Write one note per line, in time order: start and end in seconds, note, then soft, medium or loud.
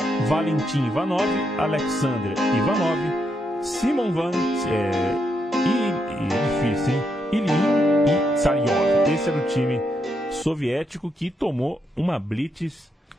0.00 0.59 G#2 medium
0.00 0.59 D#3 medium
0.00 0.59 G#3 medium
0.00 0.59 C4 medium
0.00 0.58 D#4 medium
0.00 0.57 G#4 medium
0.58 1.18 G#3 medium
0.58 1.18 C4 medium
0.58 1.18 D#4 medium
0.58 1.18 G#4 medium
1.18 1.78 G#2 medium
1.18 1.78 D#3 medium
1.18 1.78 G#3 loud
1.18 1.78 C4 medium
1.18 1.77 D#4 medium
1.18 1.77 G#4 medium
1.78 2.35 G#2 medium
1.78 2.36 D#3 medium
1.78 2.36 G#3 medium
1.78 2.36 C4 medium
1.78 2.36 D#4 medium
1.78 2.37 G#4 medium
2.36 2.76 G#2 medium
2.36 2.76 D#3 medium
2.36 2.73 G#3 loud
2.36 2.75 C4 medium
2.36 2.75 D#4 loud
2.36 2.75 G#4 loud
2.74 3.74 G#3 medium
2.74 3.75 C4 medium
2.74 3.73 F4 medium
2.74 3.72 G#4 medium
3.73 4.31 C4 medium
3.73 4.32 F4 medium
3.73 4.33 G#4 medium
4.32 4.92 G#3 medium
4.32 4.92 C4 medium
4.32 4.92 F4 medium
4.32 4.91 G#4 loud
4.92 5.51 G#3 medium
4.92 5.51 C4 medium
4.92 5.52 F4 medium
4.92 5.52 G#4 medium
5.52 6.30 G#3 medium
5.52 6.31 C4 loud
5.52 6.30 F4 loud
5.52 6.31 G#4 loud
6.30 6.90 G2 medium
6.30 6.90 D3 medium
6.30 6.89 G3 medium
6.30 6.89 A#3 medium
6.30 6.88 D4 medium
6.30 6.87 G4 medium
6.89 7.46 G3 soft
6.89 7.47 A#3 medium
6.89 7.48 D4 medium
6.89 7.48 G4 medium
7.47 8.07 G2 medium
7.47 8.07 D3 medium
7.47 8.07 G3 medium
7.47 8.07 A#3 medium
7.47 8.06 D4 medium
7.47 8.06 G4 medium
8.07 8.65 G2 medium
8.07 8.66 D3 medium
8.07 8.66 G3 medium
8.07 8.67 A#3 medium
8.07 8.67 D4 medium
8.07 8.67 G4 medium
8.66 9.06 G2 medium
8.66 9.05 D3 loud
8.66 9.05 G3 loud
8.66 9.05 A#3 medium
8.66 9.06 D4 medium
8.66 9.06 G4 loud
9.05 10.04 C3 medium
9.05 10.43 D#3 medium
9.05 10.05 A#3 medium
9.05 10.05 C4 medium
9.05 10.02 G4 loud
10.04 10.43 A#3 medium
10.04 10.43 C4 medium
10.04 10.43 G4 medium